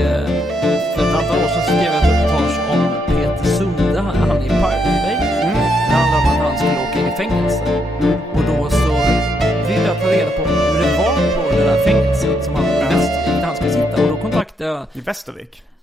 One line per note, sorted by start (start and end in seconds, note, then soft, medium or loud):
0.00 0.76 D2 medium
0.00 0.13 D3 medium
0.00 0.13 F3 medium
0.00 0.13 C4 medium
0.00 0.13 D4 medium
0.00 0.14 A4 medium
0.27 0.38 D3 medium
0.27 0.38 F3 medium
0.27 0.38 C4 medium
0.27 0.39 D4 medium
0.27 0.39 A4 medium
0.27 0.51 C5 medium
0.50 0.97 E5 medium
0.62 0.73 D3 medium
0.62 0.73 F3 medium
0.62 0.74 C4 medium
0.62 0.74 D4 medium
0.62 0.74 A4 medium
0.97 1.81 A1 medium
0.97 1.18 D3 medium
0.97 1.19 F3 medium
0.97 1.19 C4 medium
0.97 1.19 D4 medium
0.97 1.19 A4 medium
0.97 1.21 D5 medium
1.20 1.35 E5 medium
1.31 1.43 D3 medium
1.31 1.43 F3 medium
1.31 1.44 C4 medium
1.31 1.44 D4 medium
1.31 1.44 A4 medium
1.31 1.69 F5 medium
1.66 1.78 D3 medium
1.66 1.79 F3 medium
1.66 1.79 C4 medium
1.66 1.79 D4 medium
1.66 1.79 A4 medium
1.66 2.06 G5 medium
2.02 2.87 D2 medium
2.02 2.24 D3 medium
2.02 2.24 F3 medium
2.02 2.24 C4 medium
2.02 2.24 D4 medium
2.02 2.24 A4 medium
2.02 2.25 F5 medium
2.27 2.92 D5 medium
2.38 2.49 D3 medium
2.38 2.49 F3 medium
2.38 2.49 C4 medium
2.38 2.49 D4 medium
2.38 2.50 A4 medium
2.72 2.84 D3 medium
2.72 2.84 F3 medium
2.72 2.84 C4 medium
2.72 2.84 D4 medium
2.72 2.84 A4 medium
3.08 3.36 A1 medium
3.08 3.29 D3 medium
3.08 3.29 F3 medium
3.08 3.29 C4 medium
3.08 3.30 D4 medium
3.08 3.30 A4 medium
3.43 3.73 A#1 medium
3.43 3.54 D3 medium
3.43 3.55 F3 medium
3.43 3.55 C4 medium
3.43 3.55 D4 medium
3.43 3.55 A4 medium
3.77 4.08 A1 medium
3.77 3.89 D3 medium
3.77 3.89 F3 medium
3.77 3.90 C4 medium
3.77 3.90 D4 medium
3.77 3.90 A4 medium
4.13 4.98 G1 medium
4.13 4.34 D3 medium
4.13 4.35 F3 medium
4.13 4.35 A#3 medium
4.13 4.35 D4 medium
4.13 4.35 G4 medium
4.49 4.60 D3 medium
4.49 4.60 F3 medium
4.49 4.60 A#3 medium
4.49 4.60 D4 medium
4.49 4.60 G4 medium
4.49 4.73 E5 medium
4.72 5.23 G5 medium
4.85 4.95 D3 medium
4.85 4.95 F3 medium
4.85 4.96 A#3 medium
4.85 4.96 D4 medium
4.85 4.96 G4 medium
5.19 5.47 D2 medium
5.19 5.41 D3 medium
5.19 5.41 F3 medium
5.19 5.41 A#3 medium
5.19 5.41 D4 medium
5.19 5.41 G4 medium
5.19 5.43 F5 medium
5.42 5.55 G5 medium
5.54 5.84 A#1 medium
5.54 5.65 D3 medium
5.54 5.66 F3 medium
5.54 5.66 A#3 medium
5.54 5.66 D4 medium
5.54 5.66 G4 medium
5.54 5.92 A5 medium
5.89 6.19 C2 medium
5.89 6.00 D3 medium
5.89 6.00 F3 medium
5.89 6.01 A#3 medium
5.89 6.01 D4 medium
5.89 6.01 G4 medium
5.89 6.24 A#5 medium
6.24 7.08 D2 medium
6.24 6.45 D3 medium
6.24 6.46 F3 medium
6.24 6.46 C4 medium
6.24 6.46 D4 medium
6.24 6.46 A4 medium
6.24 6.35 A5 medium
6.48 7.13 F5 medium
6.60 6.71 D3 medium
6.60 6.71 F3 medium
6.60 6.71 C4 medium
6.60 6.71 D4 medium
6.60 6.71 A4 medium
6.95 7.06 D3 medium
6.95 7.06 F3 medium
6.95 7.06 C4 medium
6.95 7.06 D4 medium
6.95 7.06 A4 medium
7.29 8.14 A1 medium
7.29 7.51 D3 medium
7.29 7.51 F3 medium
7.29 7.51 C4 medium
7.29 7.51 D4 medium
7.29 7.51 A4 medium
7.65 7.76 D3 medium
7.65 7.76 F3 medium
7.65 7.77 C4 medium
7.65 7.77 D4 medium
7.65 7.77 A4 medium
8.01 8.12 D3 medium
8.01 8.12 F3 medium
8.01 8.12 C4 medium
8.01 8.12 D4 medium
8.01 8.12 A4 medium
8.34 8.63 A#1 medium
8.34 8.57 D3 medium
8.34 8.57 F3 medium
8.34 8.57 A#3 medium
8.34 8.57 D4 medium
8.34 8.57 G#4 medium
8.70 9.00 C2 medium
8.70 8.82 D3 medium
8.70 8.82 F3 medium
8.70 8.82 A#3 medium
8.70 8.82 D4 medium
8.70 8.83 G#4 medium
8.70 8.91 D5 medium
8.92 9.25 F5 medium
9.04 9.34 A#1 medium
9.04 9.17 D3 medium
9.04 9.17 F3 medium
9.04 9.17 A#3 medium
9.04 9.17 D4 medium
9.04 9.17 G#4 medium
9.40 10.24 A1 medium
9.40 9.62 E3 medium
9.40 9.62 G3 medium
9.40 9.62 C#4 medium
9.40 9.62 E4 medium
9.40 9.62 A4 medium
9.40 9.50 E5 medium
9.64 9.96 C5 medium
9.76 9.87 E3 medium
9.76 9.87 G3 medium
9.76 9.87 C#4 medium
9.76 9.87 E4 medium
9.76 9.87 A4 medium
10.00 10.31 C#5 medium
10.11 10.22 E3 medium
10.11 10.22 G3 medium
10.11 10.22 C#4 medium
10.11 10.23 E4 medium
10.11 10.23 A4 medium
10.45 11.30 D2 medium
10.45 10.67 D3 medium
10.45 10.68 F3 medium
10.45 10.68 C4 medium
10.45 10.68 D4 medium
10.45 10.68 A4 medium
10.45 10.85 D5 medium
10.81 10.92 D3 medium
10.81 10.92 F3 medium
10.81 10.93 C4 medium
10.81 10.93 D4 medium
10.81 10.93 A4 medium
10.81 11.08 E5 medium
11.06 11.20 D5 medium
11.16 11.27 D3 medium
11.16 11.27 F3 medium
11.16 11.27 C4 medium
11.16 11.27 D4 medium
11.16 11.28 A4 medium
11.16 11.39 C5 medium
11.40 12.18 C#5 medium
11.50 11.79 A1 medium
11.50 11.72 E3 medium
11.50 11.73 G3 medium
11.50 11.73 C#4 medium
11.50 11.73 E4 medium
11.50 11.73 A4 medium
11.86 12.16 C2 medium
11.86 11.97 E3 medium
11.86 11.97 G3 medium
11.86 11.98 C#4 medium
11.86 11.98 E4 medium
11.86 11.98 A4 medium
12.21 12.51 C#2 medium
12.21 12.32 E3 medium
12.21 12.32 G3 medium
12.21 12.33 C#4 medium
12.21 12.33 E4 medium
12.21 12.33 A4 medium
12.55 13.40 D2 medium
12.55 12.77 D3 medium
12.55 12.77 F3 medium
12.55 12.77 C4 medium
12.55 12.77 D4 medium
12.55 12.77 A4 medium
12.55 12.93 E5 medium
12.90 13.02 D3 medium
12.90 13.02 F3 medium
12.90 13.02 C4 medium
12.90 13.02 D4 medium
12.90 13.03 A4 medium
12.90 13.48 F5 medium
13.26 13.37 D3 medium
13.26 13.38 F3 medium
13.26 13.37 C4 medium
13.26 13.38 D4 medium
13.26 13.38 A4 medium
13.61 14.41 A1 medium
13.61 13.82 D3 medium
13.61 13.82 F3 medium
13.61 13.83 C4 medium
13.61 13.82 D4 medium
13.61 13.83 A4 medium
13.96 14.07 D3 medium
13.96 14.07 F3 medium
13.96 14.08 C4 medium
13.96 14.08 D4 medium
13.96 14.08 A4 medium
14.32 14.41 D3 medium
14.32 14.41 F3 medium
14.32 14.41 C4 medium
14.32 14.41 D4 medium
14.32 14.41 A4 medium